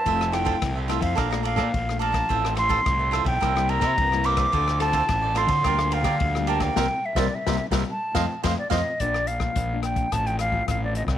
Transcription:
<<
  \new Staff \with { instrumentName = "Flute" } { \time 4/4 \key f \major \tempo 4 = 107 a''8 g''8. r8 f''8. f''4 a''8~ | a''8 c'''4~ c'''16 g''8. bes''4 d'''8~ | d'''8 a''4 c'''4 f''4 a''16 g''16~ | g''8 e''16 d''16 e''8. r16 a''4 f''16 d''16 ees''8 |
\key bes \major d''8 f''4 g''8 a''16 g''16 f''8 f''16 d''16 ees''8 | }
  \new Staff \with { instrumentName = "Cavaquinho" } { \time 4/4 \key f \major <f' a' c'' e''>8 <f' a' c'' e''>16 <f' a' c'' e''>16 r16 <a' c'' e''>16 <f' a' c'' e''>16 <a' c'' e''>16 <a' d'' f'' bes''>16 <d'' f'' bes''>16 <a' d'' f'' bes''>16 <a' d'' f'' bes''>16 r8 <a' d'' f'' bes''>16 <d'' f'' bes''>16 | <f' a' c'' e''>8 <f' a' c'' e''>16 <f' a' c'' e''>16 r16 <a' c'' e''>16 <f' a' c'' e''>16 e''16 <e' bes' c'' e''>16 <bes' c'' e''>16 <e' bes' c'' e''>16 <e' bes' c'' e''>16 r8 <e' bes' c'' e''>16 <bes' c'' e''>16 | <f' a' c'' d''>8 <f' a' c'' d''>16 <f' a' c'' d''>16 r16 <a' c'' d''>16 <f' a' c'' d''>16 <a' c'' d''>16 <g' bes' d'' f''>16 <bes' d'' f''>16 <g' bes' d'' f''>16 <g' bes' d'' f''>16 r8 <g' bes' d'' f''>16 <bes' d'' f''>16 | <bes' c'' e''>16 r8 <bes' c'' e''>16 r16 <bes' c'' e''>16 r16 <bes' c'' e''>16 r8 <c'' ees'' f''>16 r16 <c'' ees'' f''>16 r16 <c'' ees'' f''>16 r16 |
\key bes \major r1 | }
  \new Staff \with { instrumentName = "Nylon-string guitar" } { \time 4/4 \key f \major << { <a c' e'>8 <a c' e'>8. r16 <a c' e'>8 <a d' f'>16 <a d' f'>4 <a d' f'>8. | <f c' e'>8 <f c' e'>8. r16 <f c' e'>8 <g bes e'>16 <g bes e'>4 <g bes e'>8. | <c' f' a'>8 <c' f' a'>8. r16 <c' f' a'>8 <g bes f'>16 <g bes f'>4 <g bes f'>8. | <g bes c'>16 r8 <g bes c'>16 r16 <g bes c'>16 r16 <g bes c'>16 r8 <f a c'>16 r16 <f a c'>16 r16 <f a c'>16 r16 |
\key bes \major <f bes d'>8 r16 <f bes d'>8 <f bes d'>8. <f c' f'>8. <f c' f'>8 <f c' f'>8. | } \\ { f4 c4 bes,4 f4 | a,4 a,4 c4 g,4 | d4 a,4 d4 d4 | r1 |
bes,4 f4 a,4 a,4 | } >> }
  \new Staff \with { instrumentName = "Fingered electric bass" } { \clef bass \time 4/4 \key f \major f,,4 c,8. f,16 bes,,8. bes,16 bes,,4 | a,,4 c,8. b,,16 c,8. c16 c,4 | d,4 a,,8. d16 d,8. d16 d,4 | c,16 r8 c,16 r16 c,16 r16 c,16 r8 f,16 r16 f,16 r16 f,16 r16 |
\key bes \major bes,,4 bes,,4 a,,4 a,,8. c,16 | }
  \new DrumStaff \with { instrumentName = "Drums" } \drummode { \time 4/4 <bd cymr>16 ss16 <cymr ss>16 <bd cymr>16 <bd cymr ss>8 <cymr ss>16 <bd cymr>16 <bd cymr ss>16 ss16 cymr16 <bd cymr ss>16 <bd cymr>16 ss16 cymr16 <bd cymr ss>16 | <bd cymr>16 ss16 <cymr ss>16 <bd cymr>16 <bd cymr ss>8 <cymr ss>16 <bd cymr>16 <bd cymr ss>16 ss16 cymr16 <bd cymr ss>16 <bd cymr>16 ss16 cymr16 <bd cymr ss>16 | <bd cymr>16 ss16 <cymr ss>16 <bd cymr>16 <bd cymr ss>8 <cymr ss>16 <bd cymr>16 <bd cymr ss>16 ss16 cymr16 <bd cymr ss>16 <bd cymr>16 ss16 cymr16 <bd cymr ss>16 | <bd sn>8. <bd sn>16 r16 <bd sn>8 <bd sn>16 r8 <bd sn>8 <bd sn>8 <bd sn>8 |
<hh bd>16 ss16 hh16 <bd ss>16 <hh bd>8 <hh ss>16 <hh bd>16 <hh bd ss>16 hh16 <hh ss>16 bd16 <hh bd ss>8 hh16 <bd ss>16 | }
>>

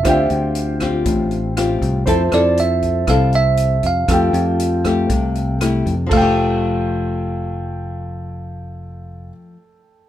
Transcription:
<<
  \new Staff \with { instrumentName = "Grand piano" } { \time 4/4 \key f \major \tempo 4 = 119 <f' c'' e'' g''>1 | <c'' e'' a''>1 | <a' g'' e'''>1 | <a' g'' e'''>1~ |
<a' g'' e'''>1 | }
  \new Staff \with { instrumentName = "Tine electric piano" } { \time 4/4 \key f \major e''8 r2. r8 | c''8 d''8 e''4 f''8 e''4 f''8~ | f''2. r4 | f''1~ |
f''1 | }
  \new Staff \with { instrumentName = "Nylon-string guitar" } { \time 4/4 \key f \major << { <c' f' g'>4. <c' f' g'>4. <c' f' g'>4 | <c' e' a'>8 <c' e' a'>4. <c' e' a'>4. r8 | <a g'>4. <a g'>4. <a e' g'>8 r8 | <f a g'>1~ |
<f a g'>1 | } \\ { d2 a,2 | f2 c2 | f2 c2 | r1 |
r1 | } >> }
  \new Staff \with { instrumentName = "Fingered electric bass" } { \clef bass \time 4/4 \key f \major d,8 d,4. a,,4. c,8 | f,8 f,4. c,4. f,8 | f,8 f,4. c,4. f,8 | f,,1~ |
f,,1 | }
  \new DrumStaff \with { instrumentName = "Drums" } \drummode { \time 4/4 <hh bd ss>8 hh8 hh8 <hh bd ss>8 <hh bd>8 hh8 <hh ss>8 <hh bd>8 | <hh bd>8 <hh ss>8 hh8 <hh bd>8 <hh bd ss>8 hh8 hh8 <hh bd>8 | <hh bd ss>8 hh8 hh8 <hh bd ss>8 <hh bd>8 hh8 <hh ss>8 <hh bd>8 | <cymc bd>4 r4 r4 r4 |
r4 r4 r4 r4 | }
>>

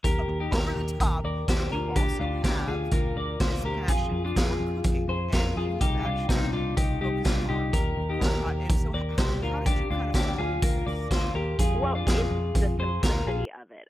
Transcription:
<<
  \new Staff \with { instrumentName = "Clean electric guitar" } { \time 4/4 \key ees \major \tempo 4 = 125 <g' bes'>8. <ees' g'>16 <g' bes'>4. <bes' d''>8 <g' c''>8 <f' bes'>8 | <d' g'>8 <d' f'>8 <d' g'>8 <f' aes'>8 <f' bes'>8 <bes' d''>8 <f' c''>8 <g' bes'>8 | <f' aes'>8. <d' f'>16 <f' aes'>4. <aes' c''>8 <f' bes'>8 <f' aes'>8 | <ees' g'>8 <d' f'>8 <c' ees'>8 <d' f'>8 <ees' g'>8 <ees' g'>8 <d' f'>8 <ees' g'>8 |
<g' bes'>8. <ees' g'>16 <g' bes'>4. <bes' d''>8 <g' c''>8 <f' bes'>8 | <d' g'>8 <d' f'>8 <d' g'>8 <f' aes'>8 <f' bes'>8 <bes' d''>8 <f' c''>8 <g' bes'>8 | <f' aes'>8. <d' f'>16 <f' aes'>4. <aes' c''>8 <f' bes'>8 <f' aes'>8 | }
  \new Staff \with { instrumentName = "Picked electric bass" } { \clef bass \time 4/4 \key ees \major ees,8 ees,8 ees,8 ees,8 ees,8 ees,8 ees,8 d,8~ | d,8 d,8 d,8 d,8 d,8 d,8 d,8 d,8 | f,8 f,8 f,8 f,8 f,8 f,8 f,8 f,8 | c,8 c,8 c,8 c,8 c,8 c,8 c,8 c,8 |
ees,8 ees,8 ees,8 ees,8 ees,8 ees,8 c,8 d,8~ | d,8 d,8 d,8 d,8 d,8 d,8 d,8 ees,8 | f,8 f,8 f,8 f,8 f,8 f,8 d,8 bes,,8 | }
  \new DrumStaff \with { instrumentName = "Drums" } \drummode { \time 4/4 <hh bd>4 <hh bd sn>4 <hh bd>4 <hh bd sn>4 | <hh bd>4 <hh bd sn>4 <hh bd>4 <hh bd sn>4 | <hh bd>4 <hh bd sn>4 <hh bd>4 <hh bd sn>4 | <hh bd>4 <hh bd sn>4 <hh bd>4 <hh bd sn>4 |
<hh bd>4 <hh bd sn>4 <hh bd>4 <hh bd sn>4 | <hh bd>4 <hh bd sn>4 <hh bd>4 <hh bd sn>4 | <hh bd>4 <hh bd sn>4 <hh bd>4 <hh bd sn>4 | }
>>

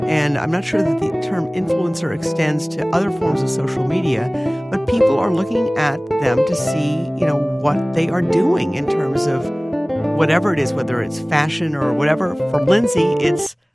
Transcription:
\new Staff \with { instrumentName = "Nylon-string guitar" } { \time 3/4 \key c \lydian \tempo 4 = 108 << { fis'4~ fis'16 dis'16 e'16 g'16 fis'4 | c''4 b'4 a'16 g'16 fis'16 a'16 | g'8. fis'16 e'16 g'16 fis'16 d'16 e'8 g'16 b'16 | \key a \minor c''4 b'4 a'16 b'16 c''16 d''16 |
e''4 d''4 e'4 | a'4 g'8 f'8 e'8 d'16 c'16 | d'4 c'4. r8 | d'8. c'16 c''16 d''16 c''16 b'16 a'8 f'16 g'16 | } \\ { <b, a dis'>2 <b, a dis'>4 | <e g e'>4 <e g e'>2 | <c g e'>2. | <a, a e'>2. |
<c g c'>2 <c g c'>4 | <f a c'>4 <d a b>4 <e gis b>4 | <a, e a>4 <a, e a>2 | a4 c4 d4 | } >> }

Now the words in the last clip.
And I'm not sure that the term influencer extends to other forms of social media, but people are looking at them to see, you know, what they are doing in terms of whatever it is, whether it's fashion or whatever. For Lindsay, it's